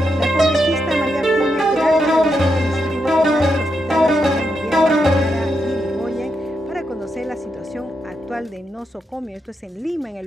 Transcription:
Already playing: C2 G2 C4
0.04 C5, tabla na
0.22 C5, tabla te
0.39 D#5, tabla na, tabla ge
0.54 D5, tabla te
0.64 tabla ge
0.72 C5, tabla na
0.90 C5, tabla te
1.07 C5, tabla te
1.15 tabla te
1.23 A4, tabla ke
1.32 tabla te
1.40 C5, tabla na
1.57 G4, tabla te
1.74 D#4, tabla te
1.83 tabla te
1.91 C5, tabla ke
1.99 D4, tabla te
2.07 D#4, tabla te
2.15 tabla te
2.23 D4, tabla ke
2.28 C4 D4, tabla te
2.39 C4, tabla na, tabla ge
2.56 C5, tabla ge
2.73 C5, tabla na
2.90 C5, tabla ke
2.98 tabla te
3.05 D#4, tabla na
3.23 D4, tabla te
3.40 C4, tabla na, tabla ge
3.56 C5
3.73 C5
3.90 D#4, tabla na
4.06 D4, tabla te
4.23 C4, tabla na, tabla ge
4.38 C5
4.55 C5
4.72 D#4, tabla na
4.86 D4 D#4, tabla te
5.04 C2 G2 C4, tabla na, tabla ge

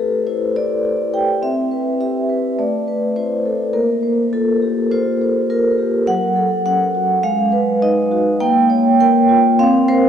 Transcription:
Already playing: A3 E4 G4 A4 B4
0.27 E4 C5
0.56 A4 D5
0.85 E4
1.14 G4 G5
1.42 C4 E5
1.71 B4
2.00 G4 E5
2.30 B4
2.59 A3 D5
2.88 B4
3.16 E4 C5
3.46 A4
3.73 A#3 A#4
4.03 C5
4.33 F4 A4
4.62 G4
4.92 F4 C5
5.21 C5
5.50 F4 A#4
5.78 G4
6.07 F#3 F#5
6.36 A4
6.66 C#4 F#5
6.95 F#4
7.23 G#3 F5
7.52 B4
7.82 D#4 D#5
8.11 F#4
8.40 A#3 G5
8.70 C#5
9.00 A#4 G5
9.29 F4
9.59 C4 F5
9.88 A#4 C5

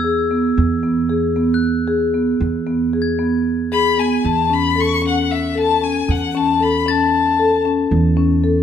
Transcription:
Already playing: E2 E6 G#6
0.04 G#4
0.31 B3
0.57 E2
0.83 B3
1.09 G#4
1.36 B3
1.54 F#6
1.88 G#4
2.14 B3
2.40 E2
2.67 B3
2.93 G#4
3.02 G#6
3.19 B3
3.72 G#4 B5
3.98 B3 G#5
4.24 E2 A5
4.50 C#4 B5
4.76 A4
4.80 C#6
5.02 C#4
5.07 F#5
5.31 E5
5.55 A4 A5
5.81 C#4 G#5
6.08 E2 F#5
6.35 C#4 A5
6.60 A4 B5
6.86 C#4 A5 A6
7.39 A4
7.65 C#4
7.91 E2
8.17 C#4
8.44 A4

